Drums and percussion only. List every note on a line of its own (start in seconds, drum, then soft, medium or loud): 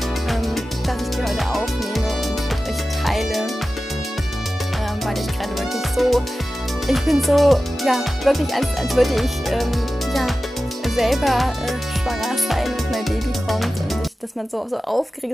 0.02 open hi-hat loud
0.02 shaker medium
0.16 closed hi-hat soft
0.16 tambourine medium
0.16 shaker soft
0.29 kick loud
0.29 clap loud
0.29 closed hi-hat medium
0.29 tambourine medium
0.29 shaker soft
0.43 closed hi-hat soft
0.43 tambourine soft
0.43 shaker soft
0.57 open hi-hat loud
0.57 shaker medium
0.71 closed hi-hat soft
0.71 tambourine medium
0.71 shaker soft
0.84 kick loud
0.84 closed hi-hat medium
0.84 tambourine medium
0.84 shaker soft
0.99 closed hi-hat soft
0.99 tambourine soft
0.99 shaker soft
1.12 open hi-hat loud
1.12 shaker medium
1.27 closed hi-hat soft
1.27 tambourine medium
1.27 shaker soft
1.40 kick loud
1.40 clap loud
1.40 closed hi-hat medium
1.40 tambourine medium
1.40 shaker soft
1.54 closed hi-hat soft
1.54 tambourine soft
1.54 shaker soft
1.68 open hi-hat loud
1.68 shaker medium
1.82 closed hi-hat soft
1.82 tambourine medium
1.82 shaker soft
1.95 kick loud
1.95 closed hi-hat medium
1.95 tambourine medium
1.95 shaker soft
2.10 closed hi-hat soft
2.10 tambourine soft
2.10 shaker soft
2.23 open hi-hat loud
2.23 shaker medium
2.38 closed hi-hat soft
2.38 tambourine medium
2.38 shaker soft
2.51 kick loud
2.51 clap loud
2.51 closed hi-hat medium
2.51 tambourine medium
2.51 shaker soft
2.65 closed hi-hat soft
2.65 tambourine soft
2.65 shaker soft
2.79 open hi-hat loud
2.79 shaker medium
2.93 closed hi-hat soft
2.93 tambourine medium
2.93 shaker soft
3.07 kick loud
3.07 closed hi-hat medium
3.07 tambourine medium
3.07 shaker soft
3.21 closed hi-hat soft
3.21 tambourine soft
3.21 shaker soft
3.34 open hi-hat loud
3.34 shaker medium
3.48 closed hi-hat soft
3.48 tambourine medium
3.48 shaker soft
3.62 kick loud
3.62 clap loud
3.62 closed hi-hat medium
3.62 tambourine medium
3.62 shaker soft
3.77 closed hi-hat soft
3.77 tambourine soft
3.77 shaker soft
3.90 open hi-hat medium
3.90 shaker medium
4.04 closed hi-hat soft
4.04 tambourine medium
4.04 shaker soft
4.18 kick loud
4.18 closed hi-hat medium
4.18 tambourine medium
4.18 shaker soft
4.32 closed hi-hat soft
4.32 tambourine soft
4.32 shaker soft
4.46 open hi-hat loud
4.46 shaker medium
4.60 closed hi-hat soft
4.60 tambourine medium
4.60 shaker soft
4.73 kick loud
4.73 clap loud
4.73 closed hi-hat medium
4.73 tambourine medium
4.73 shaker soft
4.88 closed hi-hat soft
4.88 tambourine soft
4.88 shaker soft
5.01 open hi-hat medium
5.01 shaker medium
5.16 closed hi-hat soft
5.16 tambourine medium
5.16 shaker soft
5.29 kick loud
5.29 closed hi-hat medium
5.29 tambourine medium
5.29 shaker soft
5.43 closed hi-hat soft
5.43 tambourine soft
5.43 shaker soft
5.57 open hi-hat loud
5.57 shaker medium
5.71 closed hi-hat soft
5.71 tambourine medium
5.71 shaker soft
5.85 kick loud
5.85 clap loud
5.85 closed hi-hat medium
5.85 tambourine medium
5.85 shaker soft
5.99 closed hi-hat soft
5.99 tambourine soft
5.99 shaker soft
6.13 open hi-hat medium
6.13 shaker medium
6.27 closed hi-hat soft
6.27 tambourine medium
6.27 shaker soft
6.40 kick loud
6.40 closed hi-hat medium
6.40 tambourine medium
6.40 shaker soft
6.55 closed hi-hat soft
6.55 tambourine soft
6.55 shaker soft
6.68 open hi-hat loud
6.68 shaker medium
6.82 closed hi-hat soft
6.82 tambourine medium
6.82 shaker soft
6.96 kick loud
6.96 clap loud
6.96 closed hi-hat medium
6.96 tambourine medium
6.96 shaker soft
7.10 closed hi-hat soft
7.10 tambourine soft
7.10 shaker soft
7.23 open hi-hat medium
7.23 shaker medium
7.38 closed hi-hat soft
7.38 tambourine medium
7.38 shaker soft
7.51 kick loud
7.51 closed hi-hat medium
7.51 tambourine medium
7.51 shaker soft
7.66 closed hi-hat soft
7.66 tambourine soft
7.66 shaker soft
7.79 open hi-hat loud
7.79 shaker medium
7.94 closed hi-hat soft
7.94 tambourine medium
7.94 shaker soft
8.07 kick loud
8.07 clap loud
8.07 closed hi-hat medium
8.07 tambourine medium
8.07 shaker soft
8.21 closed hi-hat soft
8.21 tambourine soft
8.21 shaker soft
8.35 open hi-hat medium
8.35 shaker medium
8.49 closed hi-hat soft
8.49 tambourine medium
8.49 shaker soft
8.62 kick loud
8.62 closed hi-hat medium
8.62 tambourine medium
8.62 shaker medium
8.77 closed hi-hat soft
8.77 tambourine soft
8.77 shaker soft
8.90 open hi-hat loud
8.90 shaker medium
9.04 closed hi-hat soft
9.04 tambourine medium
9.04 shaker soft
9.18 kick loud
9.18 clap loud
9.18 closed hi-hat medium
9.18 tambourine medium
9.18 shaker soft
9.32 closed hi-hat soft
9.32 tambourine soft
9.32 shaker soft
9.46 open hi-hat medium
9.46 shaker medium
9.60 closed hi-hat soft
9.60 tambourine medium
9.60 shaker soft
9.73 kick loud
9.73 closed hi-hat medium
9.73 tambourine medium
9.73 shaker soft
9.88 closed hi-hat soft
9.88 tambourine soft
9.88 shaker soft
10.01 open hi-hat loud
10.01 shaker medium
10.15 closed hi-hat soft
10.15 tambourine medium
10.15 shaker soft
10.29 kick loud
10.29 clap loud
10.29 closed hi-hat medium
10.29 tambourine medium
10.29 shaker soft
10.43 closed hi-hat soft
10.43 tambourine soft
10.43 shaker soft
10.57 open hi-hat medium
10.57 shaker medium
10.71 closed hi-hat soft
10.71 tambourine medium
10.71 shaker soft
10.84 kick loud
10.84 closed hi-hat medium
10.84 tambourine medium
10.84 shaker soft
10.99 closed hi-hat soft
10.99 tambourine soft
10.99 shaker soft
11.12 open hi-hat loud
11.12 shaker medium
11.27 closed hi-hat soft
11.27 tambourine medium
11.27 shaker soft
11.40 kick loud
11.40 clap loud
11.40 closed hi-hat medium
11.40 tambourine medium
11.40 shaker soft
11.54 closed hi-hat soft
11.54 tambourine soft
11.54 shaker soft
11.68 open hi-hat medium
11.68 shaker medium
11.82 closed hi-hat soft
11.82 tambourine medium
11.82 shaker soft
11.95 kick loud
11.95 closed hi-hat medium
11.95 tambourine medium
11.95 shaker soft
12.10 closed hi-hat soft
12.10 tambourine soft
12.10 shaker soft
12.23 open hi-hat loud
12.23 shaker medium
12.38 closed hi-hat soft
12.38 tambourine medium
12.38 shaker soft
12.51 kick loud
12.51 clap loud
12.51 closed hi-hat medium
12.51 tambourine medium
12.51 shaker soft
12.66 closed hi-hat soft
12.66 tambourine soft
12.66 shaker soft
12.79 open hi-hat medium
12.79 shaker medium
12.93 closed hi-hat soft
12.93 tambourine medium
12.93 shaker soft
13.07 kick loud
13.07 closed hi-hat medium
13.07 tambourine medium
13.07 shaker soft
13.21 closed hi-hat soft
13.21 tambourine soft
13.21 shaker soft
13.35 open hi-hat loud
13.35 high tom medium
13.35 shaker medium
13.49 closed hi-hat soft
13.49 high tom medium
13.49 tambourine medium
13.49 shaker soft
13.62 clap loud
13.62 closed hi-hat medium
13.62 mid tom medium
13.62 tambourine medium
13.62 shaker soft
13.77 closed hi-hat soft
13.77 mid tom medium
13.77 tambourine soft
13.77 shaker soft
13.90 open hi-hat medium
13.90 shaker medium
14.04 closed hi-hat soft
14.04 mid tom medium
14.04 tambourine medium